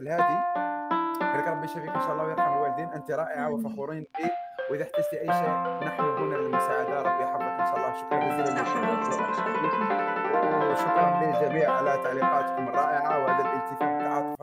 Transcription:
0.18 0.97 F4 medium
0.55 1.20 D4 medium
0.91 2.43 E4 medium
1.20 1.87 D4 medium
1.87 3.55 D4 soft
1.95 3.75 C4 medium
2.37 4.25 F4 medium
4.15 4.21 G5 medium
4.23 4.59 F5 medium
4.59 4.94 C5 medium
4.94 5.30 D5 medium
5.28 7.62 F3 medium
5.28 5.65 C5 medium
5.46 5.98 C4 medium
5.65 5.97 B4 medium
5.81 6.92 D5 medium
5.98 6.52 C4 medium
5.98 6.18 A4 medium
6.17 6.87 G4 medium
6.17 6.33 G4 medium
6.35 6.68 A4 medium
6.53 8.33 C4 medium
6.53 7.04 F4 medium
6.70 7.73 A4 medium
6.88 8.29 G4 medium
7.05 7.58 F4 medium
7.40 7.75 A4 medium
7.59 8.36 F4 medium
7.76 9.08 A4 medium
8.11 10.45 D3 medium
8.21 9.14 G5 medium
8.30 8.47 E5 medium
8.39 8.89 F5 medium
8.47 8.83 E5 medium
8.56 8.74 D5 medium
8.66 9.01 C5 medium
8.75 8.91 D5 medium
8.83 9.37 A3 medium
8.83 9.86 E5 medium
8.92 9.10 D5 medium
9.01 9.24 C5 medium
9.10 10.21 D5 medium
9.18 9.37 B4 medium
9.28 9.60 C5 medium
9.37 11.37 A3 medium
9.37 9.54 B4 medium
9.46 9.80 A4 medium
9.54 9.72 B4 medium
9.64 10.13 C5 medium
9.73 10.07 B4 medium
9.81 9.98 A4 medium
9.90 10.42 D4 medium
9.90 10.24 G4 medium
9.90 10.63 F5 medium
9.99 10.16 A4 medium
10.07 11.20 B4 medium
10.16 11.48 A4 medium
10.24 10.42 G4 medium
10.33 10.51 F4 medium
10.42 10.69 D4 medium
10.42 11.84 G4 medium
10.51 10.85 F4 medium
10.60 10.78 E4 medium
10.60 11.34 C5 medium
10.70 12.38 D4 medium
10.79 11.02 E4 medium
10.87 12.21 F4 medium
10.96 13.30 F3 medium
11.14 12.33 C5 medium
11.33 11.59 D5 medium
11.50 12.61 D5 medium
11.61 11.67 D5 medium
11.68 12.21 C4 medium
11.68 12.01 C5 medium
11.86 12.57 G4 medium
12.04 12.20 B4 medium
12.22 14.02 C4 medium
12.22 12.73 F4 medium
12.40 13.42 C5 medium
12.57 13.98 G4 medium
12.74 13.27 F4 medium
13.10 13.44 A4 medium
13.27 14.35 F4 medium
13.45 13.99 A4 medium
13.81 14.35 D3 medium
13.99 14.35 A4 medium

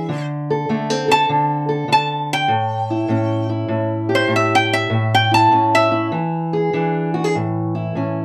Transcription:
0.00 0.25 E5 loud
0.09 0.68 D3 medium
0.50 1.08 A4 medium
0.69 1.28 D3 medium
0.69 0.90 A3 medium
0.90 2.51 C4 medium
1.08 1.68 A4 medium
1.08 1.30 A5 loud
1.29 1.87 D3 medium
1.69 4.09 A4 medium
1.88 2.47 D3 medium
1.92 2.30 A5 medium
2.33 3.49 G5 loud
2.48 3.07 A2 medium
2.90 3.49 E4 medium
3.08 3.67 A2 medium
3.08 4.89 C#4 medium
3.50 5.31 E4 medium
3.68 4.27 A2 medium
4.09 4.89 G4 medium
4.15 4.33 C5 medium
4.28 4.88 A2 medium
4.36 4.53 E5 medium
4.55 4.73 G5 medium
4.73 5.12 E5 medium
4.90 5.50 A2 medium
5.15 5.33 G5 medium
5.31 5.90 E4 medium
5.31 5.73 A5 medium
5.51 6.10 A2 medium
5.51 6.10 C#4 medium
5.75 6.06 E5 loud
5.92 6.10 E4 medium
6.12 6.72 E3 medium
6.53 7.14 G#4 medium
6.73 8.25 E3 medium
6.73 7.32 D4 medium
7.14 7.24 F#4 medium
7.24 7.35 G#4 medium
7.35 7.95 A2 medium
7.75 8.25 E4 medium
7.95 8.25 A2 medium
7.95 8.25 C#4 medium

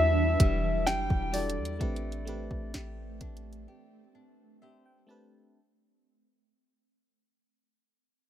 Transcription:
0.00 0.36 E2 loud
0.00 1.77 E3 medium
0.00 1.81 E3 medium
0.00 1.82 F#3 medium
0.00 0.40 G3 medium
0.00 1.31 G3 medium
0.00 0.87 D4 medium
0.00 1.32 D4 medium
0.00 1.77 D4 medium
0.00 1.33 E4 medium
0.00 1.77 E4 medium
0.00 1.34 F#4 medium
0.00 1.82 B4 medium
0.00 0.89 E5 loud
0.40 0.89 E1 loud
0.40 0.86 G3 medium
0.40 kick medium
0.40 closed hi-hat medium
0.87 1.09 F#1 loud
0.87 1.80 G3 medium
0.87 2.27 D4 medium
0.87 1.35 G5 loud
0.87 snare loud
0.87 closed hi-hat medium
1.10 1.59 E1 loud
1.10 kick loud
1.31 1.73 G3 medium
1.31 1.73 D4 medium
1.31 1.74 E4 medium
1.31 1.74 F#4 medium
1.31 1.75 A4 medium
1.31 5.05 D5 loud
1.31 closed hi-hat medium
1.31 open hi-hat medium
1.50 closed hi-hat medium
1.58 1.80 E2 loud
1.65 closed hi-hat medium
1.79 2.48 A1 loud
1.79 2.20 A3 medium
1.79 5.56 A3 medium
1.79 5.52 A3 medium
1.79 2.20 C4 medium
1.79 5.52 C4 medium
1.79 2.21 D4 medium
1.79 2.21 G4 medium
1.79 2.22 B4 medium
1.79 kick loud
1.79 closed hi-hat medium
1.96 closed hi-hat soft
2.12 closed hi-hat soft
2.25 3.88 A3 medium
2.25 3.88 C4 medium
2.25 3.88 D4 medium
2.25 3.21 D4 medium
2.25 3.89 G4 medium
2.25 3.89 B4 medium
2.25 closed hi-hat medium
2.51 2.73 A1 loud
2.51 kick loud
2.74 3.20 A1 loud
2.74 3.68 G4 medium
2.74 snare loud
2.74 closed hi-hat medium
3.21 3.66 A1 loud
3.21 4.14 D4 medium
3.21 kick loud
3.21 closed hi-hat medium
3.21 open hi-hat medium
3.37 closed hi-hat medium
3.53 closed hi-hat soft
3.68 4.62 G4 medium
4.15 4.61 D4 medium
4.62 6.16 D4 medium
4.62 6.16 G4 medium
4.62 6.16 C5 medium
4.62 4.84 E5 medium
4.86 5.07 G5 medium
5.07 5.48 A3 medium
5.07 5.48 C4 medium
5.07 5.49 D4 medium
5.07 5.49 G4 medium
5.07 5.50 B4 medium
5.07 5.52 A5 medium

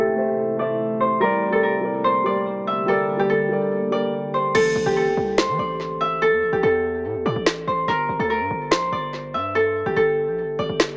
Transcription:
0.00 1.18 C3 medium
0.00 0.15 A3 medium
0.00 1.18 A3 medium
0.00 1.18 E4 medium
0.00 2.21 G4 medium
0.00 0.16 A4 medium
0.00 1.27 A4 medium
0.00 0.18 C5 medium
0.00 0.70 C5 medium
0.00 0.59 D5 medium
0.00 0.19 E5 loud
0.00 1.06 E5 medium
0.15 0.45 A3 medium
0.15 0.46 A4 medium
0.15 0.46 C5 medium
0.15 0.47 E5 medium
0.57 1.01 A3 medium
0.57 1.02 A4 medium
0.57 1.03 C5 medium
0.57 2.25 D5 medium
0.57 1.03 E5 medium
1.00 2.04 C5 medium
1.20 4.52 D3 medium
1.20 1.42 G3 medium
1.20 4.52 A#3 medium
1.20 1.43 G4 medium
1.20 4.52 G4 medium
1.20 1.58 A#4 loud
1.20 1.44 A#4 medium
1.20 1.44 D5 loud
1.51 1.73 G3 medium
1.51 1.74 G4 medium
1.51 1.69 A4 medium
1.51 1.75 A#4 medium
1.51 1.75 D5 medium
1.63 2.94 A#4 medium
1.81 2.11 G3 medium
1.81 2.12 G4 medium
1.81 2.13 A#4 medium
1.85 2.13 D5 medium
2.04 4.02 C5 medium
2.24 2.68 G3 medium
2.24 2.69 G4 medium
2.24 2.69 A#4 medium
2.24 3.92 D5 medium
2.24 2.70 D5 medium
2.67 4.40 E5 medium
2.86 3.09 G3 medium
2.86 3.10 G4 medium
2.86 3.29 A4 medium
2.86 3.10 A#4 medium
2.90 3.11 D5 loud
3.17 3.40 G3 medium
3.17 3.41 G4 medium
3.17 4.86 G4 medium
3.17 3.41 A#4 medium
3.21 3.42 D5 medium
3.30 4.54 A4 medium
3.49 3.79 G3 medium
3.49 3.79 G4 medium
3.49 3.80 A#4 medium
3.49 3.81 D5 medium
3.91 4.35 G3 medium
3.91 4.35 G4 medium
3.91 4.36 A#4 medium
3.91 5.59 D5 medium
3.91 4.37 D5 medium
4.34 5.38 C5 medium
4.55 4.75 A1 loud
4.55 4.96 A4 loud
4.55 crash medium
4.75 4.85 A1 loud
4.86 5.08 A1 loud
4.86 6.52 G4 medium
4.96 6.21 A4 medium
5.07 5.17 G1 loud
5.17 5.50 C2 loud
5.38 7.36 C5 medium
5.38 snare loud
5.48 5.58 E3 medium
5.59 6.33 A1 loud
5.59 7.25 D5 medium
6.01 7.73 E5 medium
6.22 6.63 A4 loud
6.32 6.44 E2 loud
6.42 6.52 A1 loud
6.53 6.63 A1 loud
6.53 8.88 G4 medium
6.63 7.06 E2 loud
6.63 7.94 A4 medium
7.05 7.17 A2 loud
7.15 7.25 E2 medium
7.26 7.35 A2 loud
7.26 8.92 D5 medium
7.36 7.66 A1 loud
7.46 snare loud
7.67 7.87 A1 loud
7.67 8.71 C5 medium
7.88 8.08 G1 loud
7.88 8.26 A#4 loud
8.09 8.19 G1 loud
8.19 8.42 D2 loud
8.19 8.36 A4 medium
8.30 9.61 A#4 medium
8.40 8.50 G2 loud
8.51 8.73 G1 loud
8.71 8.91 A#1 loud
8.71 10.69 C5 loud
8.71 snare loud
8.92 9.35 G1 loud
8.92 10.58 D5 medium
9.34 9.83 G2 medium
9.34 10.96 E5 medium
9.55 9.96 A4 medium
9.86 9.96 G1 loud
9.86 10.96 G4 medium
9.96 10.29 G1 loud
9.96 10.96 A4 medium
10.28 10.45 A#1 loud
10.43 10.58 G1 loud
10.59 10.69 G1 loud
10.59 10.96 D5 medium
10.69 10.96 G1 loud
10.80 snare loud

